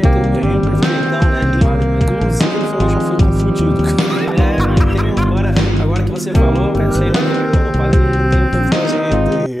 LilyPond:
<<
  \new Staff \with { instrumentName = "Tine electric piano" } { \time 4/4 \key c \phrygian \tempo 4 = 76 <ees bes c' g'>2.~ <ees bes c' g'>8 <ees f c' f'>8~ | <ees f c' f'>4. <ees g b f'>2~ <ees g b f'>8 | <ees bes c' g'>2.~ <ees bes c' g'>8 <ees aes c' f'>8 | }
  \new Staff \with { instrumentName = "Tenor saxophone" } { \time 4/4 \key c \phrygian bes8 g8 c'4 bes4 aes4 | g2 r2 | bes8 g8 c'4 c'4 ees'4 | }
  \new Staff \with { instrumentName = "Fingered electric bass" } { \clef bass \time 4/4 \key c \phrygian c,16 r16 g,,16 g,,16 r8. c,4 bes,,16 r8 aes,,16 r16 | aes,,16 r16 ees,16 ees,16 r8. g,,8. g,,4~ g,,16 r16 | c,16 r16 g,,16 g,,16 r8. c,4 bes,,16 r8 aes,,16 r16 | }
  \new DrumStaff \with { instrumentName = "Drums" } \drummode { \time 4/4 <hh bd>16 hh16 hh16 hh16 <hh sn>16 hh16 <hh bd>16 hh16 <hh bd>16 hh16 <hh bd>16 hh16 <hh sn>16 hh16 hh16 hh16 | <hh bd>16 hh16 hh16 hh16 <hh sn>16 hh16 <hh bd>16 hh16 <hh bd>16 hh16 hh16 hh16 <hh sn>16 hh16 hh16 hh16 | <hh bd>16 hh16 hh16 hh16 <hh sn>16 hh16 <hh bd>16 hh16 <hh bd>16 hh16 <hh bd>16 hh16 <hh sn>16 hh16 hh16 hh16 | }
>>